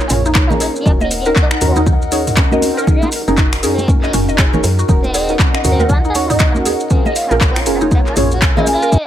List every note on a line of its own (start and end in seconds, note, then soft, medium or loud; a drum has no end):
0.00 0.84 A#3 medium
0.00 0.06 D#4 medium
0.00 0.84 F4 medium
0.00 0.82 A#4 medium
0.00 0.84 C#5 loud
0.00 maracas soft
0.10 0.69 A#1 loud
0.10 0.21 C#4 loud
0.10 0.21 F4 medium
0.10 0.21 G#4 medium
0.10 0.21 C#5 loud
0.10 mid tom medium
0.10 open hi-hat medium
0.10 muted conga soft
0.10 maracas medium
0.26 0.31 D#4 loud
0.26 maracas soft
0.35 0.50 D#4 medium
0.35 finger snap loud
0.35 kick loud
0.35 clap loud
0.35 maracas medium
0.50 0.83 C#4 loud
0.50 0.83 F4 loud
0.50 0.83 G#4 medium
0.50 0.83 A#4 loud
0.50 high conga loud
0.50 low conga loud
0.50 maracas soft
0.60 0.74 G#4 medium
0.60 open hi-hat medium
0.60 muted conga medium
0.60 maracas medium
0.76 maracas soft
0.86 1.32 D#1 loud
0.86 1.03 C#4 medium
0.86 0.99 C#4 medium
0.86 1.03 D#4 medium
0.86 6.87 D#4 medium
0.86 1.03 F#4 medium
0.86 2.85 A#4 medium
0.86 1.03 A#4 loud
0.86 2.86 D#5 medium
0.86 2.85 F#5 medium
0.86 kick loud
0.86 low conga loud
0.86 maracas medium
1.00 1.11 D#5 loud
1.00 muted conga medium
1.00 high conga loud
1.00 maracas soft
1.11 open hi-hat medium
1.11 maracas loud
1.25 1.34 C#4 medium
1.25 1.34 D#4 medium
1.25 1.34 F#4 medium
1.25 1.34 A#4 loud
1.25 1.35 A#4 loud
1.25 maracas soft
1.36 kick loud
1.36 clap loud
1.36 muted conga soft
1.36 maracas soft
1.51 1.57 D#4 medium
1.51 finger snap loud
1.51 maracas soft
1.61 2.71 D#2 medium
1.61 1.78 C#4 loud
1.61 1.78 D#4 medium
1.61 1.78 F#4 medium
1.61 1.78 A#4 loud
1.61 mid tom medium
1.61 open hi-hat loud
1.61 maracas loud
1.75 1.82 D#4 loud
1.75 muted conga medium
1.75 high conga medium
1.75 maracas soft
1.86 2.01 D#4 medium
1.86 kick loud
1.86 low conga loud
1.86 maracas medium
2.02 maracas soft
2.12 2.23 C#4 medium
2.12 2.23 D#4 medium
2.12 2.23 F#4 medium
2.12 2.25 G#4 medium
2.12 2.23 C#5 loud
2.12 open hi-hat medium
2.12 muted conga soft
2.12 maracas loud
2.27 mid tom medium
2.27 open hi-hat medium
2.27 maracas soft
2.37 2.51 C#4 medium
2.37 finger snap loud
2.37 kick loud
2.37 clap loud
2.37 maracas medium
2.52 2.85 C#4 loud
2.52 2.85 D#4 medium
2.52 2.85 F#4 medium
2.52 2.85 A#4 loud
2.52 2.62 D#5 loud
2.52 high conga loud
2.52 maracas soft
2.62 open hi-hat medium
2.62 muted conga medium
2.62 maracas medium
2.77 2.86 A#4 loud
2.77 maracas soft
2.87 3.04 C#4 medium
2.87 3.04 D#4 medium
2.87 4.87 F#4 medium
2.87 3.04 G#4 medium
2.87 3.04 A#4 loud
2.87 6.87 A#4 medium
2.87 kick loud
2.87 low conga medium
2.87 maracas medium
3.02 3.08 D#4 medium
3.02 muted conga soft
3.02 high conga loud
3.02 maracas soft
3.12 open hi-hat medium
3.12 maracas loud
3.28 3.65 F#1 medium
3.28 3.35 C#4 medium
3.28 3.35 D#4 medium
3.28 3.33 D#4 loud
3.28 3.35 G#4 medium
3.28 3.35 A#4 loud
3.28 maracas soft
3.37 3.52 D#4 medium
3.37 kick loud
3.37 clap loud
3.37 muted conga soft
3.37 maracas soft
3.53 finger snap loud
3.53 open hi-hat medium
3.53 maracas soft
3.63 4.09 F#2 medium
3.63 3.80 C#4 loud
3.63 3.80 D#4 medium
3.63 3.76 G#4 medium
3.63 3.80 G#4 loud
3.63 3.80 A#4 loud
3.63 open hi-hat medium
3.63 maracas medium
3.78 muted conga soft
3.78 high conga medium
3.78 maracas soft
3.88 4.02 C#4 medium
3.88 kick loud
3.88 high conga loud
3.88 maracas soft
4.03 4.13 D#5 loud
4.03 clap soft
4.03 maracas soft
4.13 4.63 F#1 medium
4.13 4.28 C#4 loud
4.13 mid tom medium
4.13 open hi-hat medium
4.13 muted conga soft
4.13 maracas loud
4.29 4.34 D#5 medium
4.29 maracas soft
4.38 4.50 C#4 medium
4.38 4.50 D#4 medium
4.38 4.50 G#4 medium
4.38 4.50 A#4 medium
4.38 finger snap loud
4.38 kick loud
4.38 clap loud
4.38 maracas medium
4.53 4.61 C#4 loud
4.53 4.61 D#4 medium
4.53 4.61 G#4 medium
4.53 4.63 A#4 medium
4.53 4.61 C#5 loud
4.53 high conga loud
4.53 low conga medium
4.53 maracas soft
4.64 4.84 F#2 loud
4.64 open hi-hat medium
4.64 muted conga medium
4.64 maracas medium
4.79 4.88 F#4 medium
4.79 maracas soft
4.88 5.35 D#1 loud
4.88 5.06 C#4 medium
4.88 5.06 D#4 medium
4.88 5.03 D#4 medium
4.88 5.06 F#4 medium
4.88 5.06 A#4 loud
4.88 6.89 D#5 medium
4.88 6.88 F#5 medium
4.88 kick loud
4.88 low conga medium
4.88 maracas medium
5.04 muted conga medium
5.04 high conga loud
5.04 maracas soft
5.14 5.28 G#4 medium
5.14 5.34 D#5 loud
5.14 open hi-hat medium
5.14 maracas medium
5.28 5.37 C#4 medium
5.28 5.37 D#4 medium
5.28 5.37 F#4 medium
5.28 5.37 A#4 loud
5.28 maracas soft
5.39 5.53 C#4 medium
5.39 kick loud
5.39 clap loud
5.39 muted conga soft
5.39 maracas soft
5.54 5.64 D#5 loud
5.54 finger snap medium
5.54 maracas soft
5.64 6.74 D#2 medium
5.64 5.81 C#4 loud
5.64 5.81 D#4 medium
5.64 5.82 F#4 medium
5.64 5.81 A#4 loud
5.64 mid tom medium
5.64 open hi-hat medium
5.64 maracas medium
5.79 5.89 A#4 loud
5.79 muted conga medium
5.79 high conga medium
5.79 maracas soft
5.89 kick loud
5.89 low conga loud
5.89 maracas medium
6.05 6.10 D#4 medium
6.05 maracas soft
6.15 6.26 C#4 medium
6.15 6.26 D#4 medium
6.15 6.26 F#4 medium
6.15 6.26 C#5 loud
6.15 open hi-hat medium
6.15 muted conga soft
6.15 maracas loud
6.30 6.35 D#4 loud
6.30 6.47 D#5 medium
6.30 mid tom medium
6.30 open hi-hat soft
6.30 maracas soft
6.39 6.55 D#4 medium
6.39 finger snap loud
6.39 kick loud
6.39 clap loud
6.39 maracas medium
6.55 6.88 C#4 loud
6.55 6.88 D#4 loud
6.55 6.88 F#4 medium
6.55 6.88 A#4 loud
6.55 high conga medium
6.55 maracas soft
6.65 6.79 G#4 medium
6.65 open hi-hat medium
6.65 muted conga soft
6.65 maracas medium
6.80 maracas soft
6.90 8.90 A#3 medium
6.90 7.08 C#4 medium
6.90 7.04 C#4 medium
6.90 8.90 F4 medium
6.90 7.08 F4 medium
6.90 7.08 G#4 medium
6.90 7.08 A#4 loud
6.90 8.98 A#4 medium
6.90 8.90 C#5 medium
6.90 kick loud
6.90 low conga medium
6.90 maracas medium
7.05 7.16 D#5 loud
7.05 muted conga medium
7.05 high conga loud
7.05 maracas soft
7.16 7.36 F5 medium
7.16 open hi-hat medium
7.16 maracas medium
7.31 7.68 A#1 medium
7.31 7.39 C#4 medium
7.31 7.39 F4 medium
7.31 7.38 G#4 medium
7.31 7.38 A#4 loud
7.31 7.40 A#4 loud
7.31 maracas soft
7.41 kick loud
7.41 clap loud
7.41 muted conga soft
7.41 maracas soft
7.56 7.62 D#4 medium
7.56 finger snap medium
7.56 open hi-hat soft
7.56 maracas soft
7.66 8.13 F1 medium
7.66 7.83 C#4 loud
7.66 7.83 F4 medium
7.66 7.83 G#4 medium
7.66 7.83 A#4 loud
7.66 open hi-hat medium
7.66 maracas medium
7.81 7.87 D#4 loud
7.81 muted conga soft
7.81 high conga medium
7.81 maracas soft
7.91 8.06 D#4 medium
7.91 kick loud
7.91 high conga loud
7.91 maracas soft
8.07 clap soft
8.07 maracas soft
8.16 8.76 A#1 loud
8.16 8.28 C#4 loud
8.16 8.28 F4 medium
8.16 8.30 G#4 medium
8.16 8.28 G#4 medium
8.16 8.28 C#5 loud
8.16 mid tom medium
8.16 open hi-hat medium
8.16 muted conga soft
8.16 maracas medium
8.31 maracas soft
8.42 8.56 C#4 medium
8.42 finger snap medium
8.42 kick loud
8.42 clap loud
8.42 maracas medium
8.57 8.90 C#4 loud
8.57 8.90 F4 medium
8.57 8.90 G#4 medium
8.57 8.90 A#4 loud
8.57 8.67 D#5 loud
8.57 high conga medium
8.57 low conga medium
8.57 maracas soft
8.67 8.98 G#5 loud
8.67 open hi-hat medium
8.67 muted conga medium
8.67 maracas medium
8.82 8.92 A#4 loud
8.82 maracas soft
8.92 8.98 D#1 loud
8.92 8.98 C#4 medium
8.92 8.98 D#4 medium
8.92 8.98 F#4 medium
8.92 8.98 A#4 loud
8.92 8.98 D#5 medium
8.92 8.98 F#5 medium
8.92 kick loud
8.92 low conga medium
8.92 maracas medium